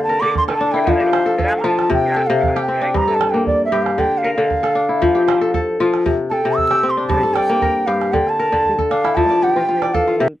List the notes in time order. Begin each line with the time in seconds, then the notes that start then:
Already playing: D3 A#3 C4 D4 G4 D5
0.03 A5
0.09 A#4, calabash click
0.21 D3 D6
0.35 C6, calabash thump, calabash click
0.48 A4, calabash click
0.54 A5
0.61 D4
0.72 E4 G5
0.87 F3 F5, calabash thump
1.00 G4
1.13 C5, calabash click
1.26 A4
1.38 A4, calabash thump
1.59 A#5
1.64 F3 F4 A5
1.79 calabash click
1.90 C3 G5, calabash thump
2.16 A4
2.27 C3 F5
2.43 calabash thump
2.56 G4, calabash click
2.62 G5
2.68 C4
2.82 D4
2.94 G2 A#5, calabash thump
3.08 A4
3.14 A5
3.21 calabash click
3.30 A#3 G5
3.47 D5, calabash thump
3.65 E5
3.72 G2 G4
3.83 F5, calabash click
3.98 D3 G5, calabash thump
4.18 F5
4.25 A#4
4.34 D3 F5
4.51 calabash thump
4.63 A4, calabash click
4.75 D4
4.89 E4
5.02 F3, calabash thump
5.15 G4
5.28 C5, calabash click
5.41 A4
5.54 A4, calabash thump
5.80 F3 F4
5.94 calabash click
6.06 C3, calabash thump
6.30 A4 G5 A5
6.45 C3
6.56 E6, calabash thump
6.71 G4, calabash click
6.83 C4
6.90 C6
6.97 D4
7.07 G2 A5, calabash thump
7.23 A4, calabash click
7.34 D5 G5, calabash click
7.49 A#3
7.62 A#4, calabash thump
7.86 G2 G4 F5
8.01 calabash click
8.12 D3 G5, calabash thump
8.27 A5, calabash click
8.39 A#4, calabash click
8.52 D3, calabash thump
8.65 calabash thump
8.78 A4, calabash thump
8.90 D4 F5, calabash click
9.04 E4, calabash click
9.15 F3 A5, calabash thump
9.30 D5, calabash click
9.43 G4 F#5
9.54 F4 G5
9.69 F4
9.82 D5, calabash click
9.94 A4 F5, calabash thump
10.08 F4, calabash click
10.19 C3 E5